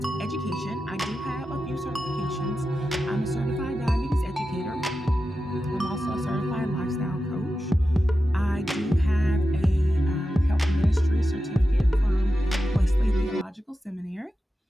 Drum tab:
CP |--------x-------|--------x-------|--------x-------|----------------|
SD |----------------|----------------|----------------|----------------|
BD |----------------|----------------|o-o-------o-----|----------------|

CP |--------x-------|--------x-------|--------x-------|
SD |---r------------|-----------r----|---r------------|
BD |o-o-------o-----|o-----o---o-----|o-o-------o-----|